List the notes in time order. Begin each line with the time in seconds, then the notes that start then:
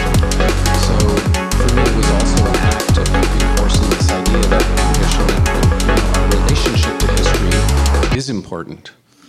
Already playing: E1 F#3 C#4 G#4 C#5
0.06 cross-stick, snare
0.14 F#1, kick, closed hi-hat, ride
0.23 cross-stick
0.31 closed hi-hat, ride
0.40 A3 C#4 F#4 G#4, cross-stick
0.49 snare, closed hi-hat, ride
0.57 snare
0.66 F#1 A3 C#4 F#4 G#4, snare, closed hi-hat, ride
0.74 snare, ride
0.83 cross-stick, closed hi-hat, ride
1.00 kick, closed hi-hat, ride
1.09 snare
1.17 snare, closed hi-hat, ride
1.26 kick, snare
1.34 A3 C#4 F#4 G#4, closed hi-hat, ride
1.51 F#1, closed hi-hat, ride
1.60 cross-stick
1.69 closed hi-hat, ride
1.77 A3 C#4 F#4 G#4, cross-stick
1.86 snare, closed hi-hat, ride
2.03 G#1 A3 C#4 F#4 G#4, open hi-hat, ride
2.20 E1, closed hi-hat, swell
2.37 kick, closed hi-hat, ride
2.46 cross-stick, snare
2.54 snare, closed hi-hat, ride
2.63 A3 C#4 F#4 G#4, kick, ride
2.71 closed hi-hat, ride
2.80 cross-stick, snare, ride
2.89 F#1 A4, kick, closed hi-hat, ride
2.97 cross-stick
3.06 closed hi-hat, ride
3.14 A3 C#4 F#4 G#4, cross-stick
3.23 snare, closed hi-hat, ride
3.31 snare
3.40 F#1 A3 C#4 F#4 G#4, closed hi-hat, ride
3.57 cross-stick, closed hi-hat, ride
3.74 kick, closed hi-hat, ride
3.83 snare
3.91 snare, closed hi-hat, ride
4.00 kick, snare
4.09 A3 C#4 F#4 G#4, closed hi-hat, ride
4.26 F#1, closed hi-hat, ride
4.34 cross-stick
4.43 closed hi-hat, ride
4.51 A3 C#4 F#4 G#4, cross-stick
4.60 snare, closed hi-hat, ride
4.77 G#1 A3 C#4 F#4 G#4, open hi-hat, ride
4.94 E1, closed hi-hat, ride
5.03 snare
5.11 E1, closed hi-hat, ride
5.20 cross-stick, snare
5.29 snare, closed hi-hat, ride
5.37 kick, ride
5.46 A3 C#4 F#4 G#4, closed hi-hat, ride
5.54 cross-stick, snare
5.63 F#1, kick, closed hi-hat, ride
5.72 cross-stick
5.80 closed hi-hat, ride
5.89 A3 C#4 F#4 G#4, cross-stick
5.97 snare, closed hi-hat, ride
6.06 snare
6.14 F#1 A3 C#4 F#4 G#4, closed hi-hat, ride
6.31 cross-stick, closed hi-hat, ride
6.49 kick, closed hi-hat, ride
6.57 snare
6.66 snare, closed hi-hat, ride
6.74 kick, snare
6.83 A3 C#4 F#4 G#4, closed hi-hat, ride
7.00 F#1, closed hi-hat, ride
7.09 cross-stick
7.17 closed hi-hat, ride
7.26 A3 C#4 F#4 G#4, cross-stick
7.34 snare, closed hi-hat, ride
7.51 G#1 A3 C#4 F#4 G#4, open hi-hat, ride
7.69 C#2, closed hi-hat, ride
7.77 snare
7.86 closed hi-hat, ride
7.94 cross-stick, snare
8.03 F#1, snare, closed hi-hat
8.11 A3 C#4 F#4 G#4, kick